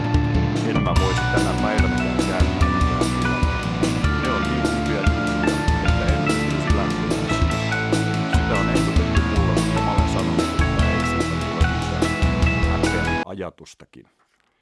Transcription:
Already playing: overdriven electric guitar D3 F3 A3 D4, analog synth pad D3 D4 A4 F5, clean electric guitar A5
0.04 floor tom
0.14 picked electric bass D3, kick
0.24 floor tom
0.34 picked electric bass C#2, overdriven electric guitar D3 F3 A3 D4, kick, mid tom
0.55 snare
0.65 high tom
0.75 picked electric bass B1, analog synth pad B3 B4 D5 F#5, clean electric guitar D5, mid tom
0.86 glockenspiel A#5, floor tom
0.96 picked electric bass B1, overdriven electric guitar B2 F#3 B3 D4, analog synth pad F#4 B4 D5 B5, clean electric guitar D5, glockenspiel B5, kick, crash
1.16 clean electric guitar F#5, ride
1.37 overdriven electric guitar B2 F#3 B3 D4, snare, ride, tambourine
1.58 overdriven electric guitar B2 F#3 B3 D4, ride
1.78 picked electric bass B1, overdriven electric guitar B2 F#3 B3 D4, clean electric guitar F#5, kick, ride
1.98 clean electric guitar E5, ride
2.19 overdriven electric guitar B2 F#3 B3 D4, snare, ride, tambourine
2.40 picked electric bass F#2, overdriven electric guitar B2 F#3 B3 D4, kick, snare, ride
2.61 picked electric bass F#2, overdriven electric guitar B2 F#3 B3 D4, clean electric guitar D5, glockenspiel D6, kick, ride
2.81 picked electric bass B1, kick, ride
3.01 overdriven electric guitar B2 F#3 B3 D4, snare, ride, tambourine
3.22 overdriven electric guitar B2 F#3 B3 D4, clean electric guitar B4, ride
3.43 picked electric bass B1, overdriven electric guitar B2 F#3 B3 D4, kick, ride
3.63 picked electric bass A1, ride
3.83 overdriven electric guitar B2 F#3 B3 D4, snare, ride, tambourine
4.03 picked electric bass D2, overdriven electric guitar D3 F3 A3 D4, analog synth pad F4 A4 A5, clean electric guitar D5, glockenspiel F6, kick, ride
4.23 picked electric bass D2, overdriven electric guitar D3 F3 A3 D4, clean electric guitar D5, ride
4.42 clean electric guitar F5, ride
4.65 overdriven electric guitar D3 F3 A3 D4, snare, ride, tambourine
4.86 overdriven electric guitar D3 F3 A3 D4, ride
5.04 picked electric bass D2, overdriven electric guitar D3 F3 A3 D4, clean electric guitar F5, kick, ride
5.27 snare, ride
5.44 clean electric guitar A5, snare, ride
5.48 overdriven electric guitar D3 F3 A3 D4, tambourine
5.68 picked electric bass A1, overdriven electric guitar D3 F3 A3 D4, kick, ride
5.85 picked electric bass A1, overdriven electric guitar D3 F3 A3 D4, clean electric guitar F5, kick, ride
6.08 picked electric bass D2, kick, ride
6.27 overdriven electric guitar D3 F3 A3 D4, clean electric guitar E5, snare, ride, tambourine
6.48 overdriven electric guitar D3 F3 A3 D4, ride
6.67 picked electric bass D2, overdriven electric guitar D3 F3 A3 D4, clean electric guitar D5, kick, ride
6.89 picked electric bass A1, snare, ride
7.10 overdriven electric guitar D3 F3 A3 D4, snare, ride, tambourine
7.29 picked electric bass A1, overdriven electric guitar A2 E3 A3, analog synth pad E4 C#5, clean electric guitar E5, glockenspiel E6, snare
7.34 overdriven electric guitar C#4 E4
7.42 kick
7.50 picked electric bass A1, overdriven electric guitar A2 E3 A3 C#4 E4, clean electric guitar E5, crash
7.72 clean electric guitar F#5, ride
7.93 overdriven electric guitar A2 E3 A3 C#4 E4, snare, ride, tambourine
8.14 overdriven electric guitar A2 E3 A3 C#4 E4, ride
8.33 picked electric bass A1, overdriven electric guitar A2 E3 A3 C#4 E4, clean electric guitar F#5, kick, ride
8.54 clean electric guitar E5, snare, ride
8.75 overdriven electric guitar A2 E3 A3 C#4 E4, snare, ride, tambourine
8.96 picked electric bass E2, overdriven electric guitar A2 E3 A3 C#4 E4, kick, ride
9.15 picked electric bass E2, overdriven electric guitar A2 E3 A3 C#4 E4, clean electric guitar C#5, kick, ride
9.36 picked electric bass A1, kick, ride
9.57 overdriven electric guitar A2 E3 A3 C#4 E4, snare, ride, tambourine
9.76 overdriven electric guitar A2 E3 A3 C#4 E4, clean electric guitar A4, ride
9.98 picked electric bass A1, overdriven electric guitar A2 E3 A3 C#4 E4, kick, ride
10.19 picked electric bass E2, ride
10.38 overdriven electric guitar A2 E3 A3 C#4 E4, glockenspiel E6, snare, ride, tambourine
10.58 picked electric bass F#1, overdriven electric guitar A2 E3 A3 C#4 E4, clean electric guitar C#5, kick, ride
10.79 picked electric bass E1, overdriven electric guitar E3 G#3 B3 E4, analog synth pad G#4 B4 G#5, glockenspiel C#6, kick, ride
10.83 clean electric guitar E5
11.00 ride
11.04 clean electric guitar E5
11.19 overdriven electric guitar E3 G#3 B3 E4, snare, ride, tambourine
11.40 overdriven electric guitar E3 G#3 B3 E4, ride
11.60 picked electric bass E1, overdriven electric guitar E3 G#3 B3 E4, clean electric guitar F#5, kick, ride
11.82 snare, ride
12.01 overdriven electric guitar E3 G#3 B3 E4, clean electric guitar E5, snare, ride, tambourine
12.21 picked electric bass B1, overdriven electric guitar E3 G#3 B3 E4, kick, ride
12.41 picked electric bass B1, overdriven electric guitar E3 G#3 B3 E4, kick, ride
12.47 clean electric guitar E5
12.62 picked electric bass E1, kick, ride
12.83 overdriven electric guitar E3 G#3 B3 E4, clean electric guitar F#5, glockenspiel B5, snare, ride, tambourine
13.03 overdriven electric guitar E3 G#3 B3 E4, ride
13.07 clean electric guitar G#5

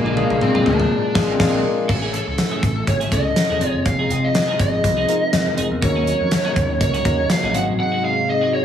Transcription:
Already playing: picked electric bass A#1, tine electric piano A#2 G#3 A#3 D4 F4 G#4, overdriven electric guitar A#2 F3 A#3, lead electric guitar A#3, analog synth pad A#4 F5 G#5 D6
0.05 clean electric guitar G#3 D4 F4, high tom
0.16 tine electric piano G#3 A#3 D4 F4 G#4, clean electric guitar G#3 D4 F4, high tom
0.30 picked electric bass A#1, muted clean electric guitar stroke, high tom
0.41 lead electric guitar C4, muted clean electric guitar stroke, mid tom
0.55 clean electric guitar G#3 D4 F4, mid tom
0.66 picked electric bass D2, lead electric guitar D4, muted clean electric guitar stroke, mid tom
0.80 muted clean electric guitar stroke, mid tom
1.14 picked electric bass A#1, overdriven electric guitar F3 A#3, tine electric piano G#3 A#3 D4 F4 G#4, clean electric guitar G#3 D4 F4, kick, snare, crash
1.33 lead electric guitar C4
1.39 picked electric bass A#1, overdriven electric guitar F3 A#3, tine electric piano G#3 A#3 D4 F4 G#4, clean electric guitar G#3 D4 F4, kick, snare, crash
1.88 picked electric bass A1, tine electric piano A2 A3 C#4 E4 F#4, analog synth pad C#3 E3 A3 E4, lead electric guitar A4, muted clean electric guitar stroke, kick, crash
1.95 tine electric piano G#5
2.02 clean electric guitar C#4 E4 G#4
2.13 clean electric guitar C#4 E4 G#4, lead electric guitar A4, closed hi-hat
2.27 picked electric bass C#2, muted clean electric guitar stroke
2.38 muted clean electric guitar stroke, snare, closed hi-hat
2.51 clean electric guitar C#4 E4 G#4
2.63 picked electric bass A1, muted clean electric guitar stroke, kick, closed hi-hat
2.76 muted clean electric guitar stroke
2.87 picked electric bass G#1, lead electric guitar C#5, muted clean electric guitar stroke, kick, closed hi-hat
3.00 clean electric guitar C#4 E4 G#4, closed hi-hat
3.11 picked electric bass C#2, tine electric piano A3 C#4 E4 A4, clean electric guitar C#4 E4 G#4, lead electric guitar D#5, kick, closed hi-hat
3.25 muted clean electric guitar stroke
3.36 muted clean electric guitar stroke, snare, closed hi-hat
3.50 picked electric bass E1, clean electric guitar C#4 E4 G#4
3.61 picked electric bass F1, analog synth pad C3 F3 G#3 D#4, tine electric piano C4 D#4 F4 G#4, clean electric guitar C4 D#4 G#4, closed hi-hat
3.69 lead electric guitar C#5
3.75 picked electric bass F#1, muted clean electric guitar stroke
3.86 picked electric bass F1, lead electric guitar F5, muted clean electric guitar stroke, kick, closed hi-hat
3.99 clean electric guitar C4 D#4 G#4
4.10 picked electric bass F1, clean electric guitar C4 D#4 G#4, closed hi-hat
4.23 lead electric guitar D#5, muted clean electric guitar stroke
4.35 muted clean electric guitar stroke, snare, closed hi-hat
4.48 clean electric guitar C4 D#4 G#4
4.59 picked electric bass G#1, lead electric guitar D#5, muted clean electric guitar stroke, kick, closed hi-hat
4.72 muted clean electric guitar stroke
4.84 picked electric bass C2, muted clean electric guitar stroke, kick, closed hi-hat
4.97 clean electric guitar C4 D#4 G#4
5.08 tine electric piano C4 D#4 F4 A#4, clean electric guitar C4 D#4 G#4, closed hi-hat
5.22 muted clean electric guitar stroke
5.33 picked electric bass F2, muted clean electric guitar stroke, snare, closed hi-hat
5.46 muted clean electric guitar stroke
5.57 picked electric bass F1, clean electric guitar C4 D#4 G#4, closed hi-hat
5.71 picked electric bass E2, muted clean electric guitar stroke
5.82 picked electric bass D#2, analog synth pad C#3 F#3 A#3 D#4, tine electric piano D#3 C#4 D#4 F#4 A#4, lead electric guitar C#5, kick, closed hi-hat
5.95 clean electric guitar A#3 C#4 F#4
6.06 clean electric guitar A#3 C#4 F#4, closed hi-hat
6.20 picked electric bass F2, muted clean electric guitar stroke
6.31 muted clean electric guitar stroke, snare, closed hi-hat
6.44 clean electric guitar A#3 C#4 F#4
6.56 picked electric bass D#2, muted clean electric guitar stroke, kick, closed hi-hat
6.69 muted clean electric guitar stroke
6.80 picked electric bass C#2, lead electric guitar C#5, muted clean electric guitar stroke, kick, closed hi-hat
6.94 clean electric guitar A#3 C#4 F#4, closed hi-hat
7.05 picked electric bass D#2, clean electric guitar A#3 C#4 F#4, tine electric piano C#4 D#4 F#4 A#4, kick, closed hi-hat
7.18 muted clean electric guitar stroke
7.30 lead electric guitar F5, muted clean electric guitar stroke, snare, closed hi-hat
7.43 picked electric bass A#1, clean electric guitar A#3 C#4 F#4
7.54 picked electric bass G#1, tine electric piano G#2 C4 D#4 F#4 G#4, analog synth pad C3 G#3, clean electric guitar G#3 C4 F#4, lead electric guitar F#5, closed hi-hat
7.68 picked electric bass A1, muted clean electric guitar stroke
7.79 lead electric guitar F#5, muted clean electric guitar stroke
7.92 clean electric guitar G#3 C4 F#4
8.03 clean electric guitar G#3 C4 F#4, lead electric guitar F5
8.17 muted clean electric guitar stroke
8.28 lead electric guitar D#5, muted clean electric guitar stroke
8.41 clean electric guitar G#3 C4 F#4
8.53 lead electric guitar C#5, muted clean electric guitar stroke

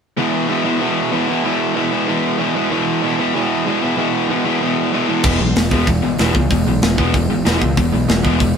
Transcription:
0.17 distorted electric guitar E2 B2 E3, overdriven electric guitar E3 G#3 B3 E4
0.48 distorted electric guitar E2 B2 E3, overdriven electric guitar E3 G#3 B3 E4
0.64 distorted electric guitar E2 B2 E3, overdriven electric guitar E3 G#3 B3 E4
0.80 distorted electric guitar E2 B2 E3, overdriven electric guitar E3 G#3 B3 E4
1.12 distorted electric guitar E2 B2 E3, overdriven electric guitar E3 G#3 B3 E4
1.27 distorted electric guitar E2 B2 E3, overdriven electric guitar E3 G#3 B3 E4
1.44 distorted electric guitar E2 B2 E3, overdriven electric guitar E3 G#3 B3 E4
1.75 distorted electric guitar E2 B2 E3, overdriven electric guitar E3 G#3 B3 E4
1.91 distorted electric guitar E2 B2 E3, overdriven electric guitar E3 G#3 B3 E4
2.07 distorted electric guitar E2 B2 E3, overdriven electric guitar E3 G#3 B3 E4
2.38 distorted electric guitar E2 B2 E3, overdriven electric guitar E3 G#3 B3 E4
2.55 distorted electric guitar E2 B2 E3, overdriven electric guitar E3 G#3 B3 E4
2.70 distorted electric guitar E2 B2 E3, overdriven electric guitar E3 G#3 B3 E4
3.02 distorted electric guitar E2 B2 E3, overdriven electric guitar E3 G#3 B3 E4
3.18 distorted electric guitar E2 B2 E3, overdriven electric guitar E3 G#3 B3 E4
3.34 distorted electric guitar E2 B2 E3, overdriven electric guitar E3 G#3 B3 E4
3.66 distorted electric guitar E2 B2 E3, overdriven electric guitar E3 G#3 B3 E4
3.81 distorted electric guitar E2 B2 E3, overdriven electric guitar E3 G#3 B3 E4
3.97 distorted electric guitar E2 B2 E3, overdriven electric guitar E3 G#3 B3 E4
4.28 distorted electric guitar E2 B2 E3, overdriven electric guitar E3 G#3 B3 E4
4.45 distorted electric guitar E2 B2 E3, overdriven electric guitar E3 G#3 B3 E4
4.61 distorted electric guitar E2 B2 E3, overdriven electric guitar E3 G#3 B3 E4
4.93 distorted electric guitar E2 B2 E3, overdriven electric guitar E3 G#3 B3 E4
5.08 distorted electric guitar E2 B2 E3, overdriven electric guitar E3 G#3 B3 E4
5.23 picked electric bass E1, distorted electric guitar E2 B2 E3, overdriven electric guitar E3 G#3 B3, kick, crash
5.40 picked electric bass B1, distorted electric guitar E2 B2, overdriven electric guitar E3 G#3
5.55 picked electric bass E1, distorted electric guitar E2 B2, overdriven electric guitar E3 G#3, snare, open hi-hat
5.71 picked electric bass E1, distorted electric guitar E2 B2 E3, overdriven electric guitar E3 G#3 B3, kick
5.87 picked electric bass E1, distorted electric guitar E2 B2, overdriven electric guitar E3 G#3, kick, open hi-hat
6.02 picked electric bass G#1, distorted electric guitar E2 B2, overdriven electric guitar E3 G#3
6.18 picked electric bass E1, distorted electric guitar E2 B2 E3, overdriven electric guitar E3 G#3 B3, snare, open hi-hat
6.35 picked electric bass C#2, distorted electric guitar E2 B2, overdriven electric guitar E3 G#3, kick
6.50 picked electric bass E1, distorted electric guitar E2 B2, overdriven electric guitar E3 G#3, kick, open hi-hat
6.67 picked electric bass B1, distorted electric guitar E2 B2, overdriven electric guitar E3 G#3
6.82 picked electric bass E1, distorted electric guitar E2 B2, overdriven electric guitar E3 G#3, snare, open hi-hat
6.97 picked electric bass E1, distorted electric guitar E2 B2 E3, overdriven electric guitar E3 G#3 B3, kick
7.14 picked electric bass E1, distorted electric guitar E2 B2, overdriven electric guitar E3 G#3, kick, open hi-hat
7.30 picked electric bass G#1, distorted electric guitar E2 B2, overdriven electric guitar E3 G#3
7.45 picked electric bass E1, distorted electric guitar E2 B2 E3, overdriven electric guitar E3 G#3 B3, snare, open hi-hat
7.61 picked electric bass C#2, distorted electric guitar E2 B2, overdriven electric guitar E3 G#3, kick
7.77 picked electric bass E1, distorted electric guitar E2 B2, overdriven electric guitar E3 G#3, kick, open hi-hat
7.92 picked electric bass B1, distorted electric guitar E2 B2, overdriven electric guitar E3 G#3
8.08 picked electric bass E1, distorted electric guitar E2 B2, overdriven electric guitar E3 G#3, snare, open hi-hat
8.23 picked electric bass E1, distorted electric guitar E2 B2 E3, overdriven electric guitar E3 G#3 B3, kick
8.39 picked electric bass E1, distorted electric guitar E2 B2, overdriven electric guitar E3 G#3, kick, open hi-hat

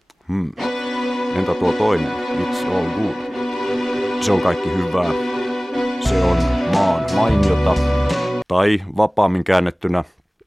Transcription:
0.59 string section B3 C#4 D4 F#4 B4
1.62 string section B3 C#4 D4 F#4 B4
1.95 string section B3 C#4 D4 F#4 B4
3.31 string section B3 D4 F#4 G4 B4
5.01 string section B3 D4 F#4 G4 B4
5.70 string section B3 C#4 D4 F#4 B4
6.04 fingered electric bass B1, analog synth pad B2 B3 F#4, string section B3 C#4 D4 F#4 B4, vibraphone E5 E6, closed hi-hat, crash
6.40 tambourine, shaker
6.61 vibraphone D5 D6
6.73 vibraphone E5 E6, snare, closed hi-hat
7.07 string section B3 C#4 D4 F#4 B4, closed hi-hat, tambourine, shaker
7.29 fingered electric bass D2, vibraphone D5 D6
7.41 string section B3 D4 F#4 B4, closed hi-hat
7.76 fingered electric bass C#2, vibraphone D5 D6, closed hi-hat, tambourine, shaker
8.09 vibraphone C#5 C#6, snare, closed hi-hat

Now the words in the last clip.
Hmm. Entä tuo toinen, it's all good? Se on kaikki hyvää. Se on maan mainiota, tai vapaammin käännettynä